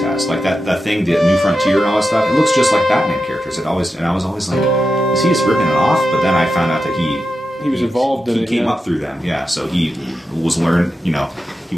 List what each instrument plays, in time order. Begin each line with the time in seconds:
Already playing: guzheng C3 C4 D4 G4, erhu C5
1.11 erhu D5
1.56 erhu C5
1.67 erhu D5
1.77 erhu C5
4.52 guzheng C3
4.57 guzheng G3
4.62 guzheng C4, erhu C5